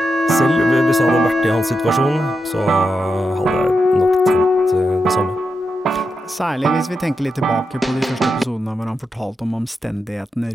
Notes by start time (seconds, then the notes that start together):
Already playing: E4 C#5
0.29 E3 B3 D4 G4
1.07 E3 B3 D4 G4
1.51 B4
1.87 E3 B3 D4 G4
2.67 E3 B3 D4 G4
2.87 muted clean electric guitar stroke
3.06 F#4
3.45 F#3 A3 D4 F#4
4.26 F#3 A3 D4 F#4
5.05 F#3 A3 D4 F#4
5.85 F#3 A3 D4 F#4
6.06 muted clean electric guitar stroke
6.64 E3 B3 D4 G4
7.42 E3 B3 D4 G4
7.82 snare
8.02 snare
8.20 E3 B3 D4 G4, snare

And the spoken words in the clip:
selv hvis jeg hadde vært i hans situasjon, så hadde jeg nok tenkt eh, det samme. Særlig hvis vi tenker litt tilbake på de første episodene hvor han fortalte om omstendighetene